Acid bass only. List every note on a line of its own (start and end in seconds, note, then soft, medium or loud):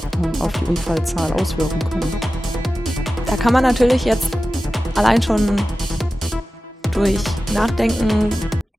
0.03 0.08 D3 medium
0.13 0.21 E3 medium
0.23 0.35 E4 loud
0.34 0.39 B3 medium
0.45 0.50 G#3 medium
0.55 0.60 F3 medium
0.65 0.71 E3 medium
0.76 0.81 E3 medium
0.86 0.92 E3 medium
0.97 1.19 F4 medium
1.18 1.23 B3 medium
1.28 1.34 D3 medium
1.49 1.55 E3 medium
1.60 1.63 E4 medium
1.70 1.75 E3 medium
1.81 1.89 E3 medium
1.91 2.03 E4 loud
2.02 2.07 B3 medium
2.12 2.17 G#3 medium
2.23 2.28 F3 medium
2.33 2.38 E3 medium
2.44 2.49 E3 medium
2.54 2.59 E3 medium
2.65 2.87 F4 medium
2.86 2.91 B3 medium
2.96 3.01 D3 medium
3.17 3.22 E3 medium
3.28 3.31 E4 medium
3.38 3.43 E3 medium
3.49 3.56 E3 medium
3.59 3.71 E4 loud
3.70 3.75 B3 medium
3.80 3.85 G#3 medium
3.91 3.96 F3 medium
4.01 4.06 E3 medium
4.12 4.17 E3 medium
4.22 4.27 E3 medium
4.33 4.55 F4 medium
4.54 4.59 B3 medium
4.64 4.69 D3 medium
4.85 4.90 E3 medium
4.95 4.99 E4 medium
5.06 5.11 E3 medium
5.16 5.24 E3 medium
5.27 5.39 E4 loud
5.37 5.43 B3 medium
5.48 5.53 G#3 medium
5.58 5.64 F3 medium
5.69 5.74 E3 medium
5.79 5.85 E3 medium
5.90 5.95 E3 medium
6.00 6.08 F4 medium
6.21 6.27 E3 medium
6.32 6.40 E4 medium
6.84 6.92 E3 medium
6.95 7.07 E4 loud
7.05 7.10 B3 medium
7.16 7.21 G#3 medium
7.26 7.31 F3 medium
7.37 7.42 E3 medium
7.47 7.52 E3 medium
7.58 7.63 E3 medium
7.68 7.91 F4 medium
7.89 7.94 B3 medium
8.00 8.05 D3 medium
8.21 8.26 E3 medium
8.31 8.34 E4 medium
8.42 8.47 E3 medium
8.52 8.60 E3 medium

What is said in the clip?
ähm, auf die Unfallzahl auswirken können. Da kann man natürlich jetzt allein schon durch Nachdenken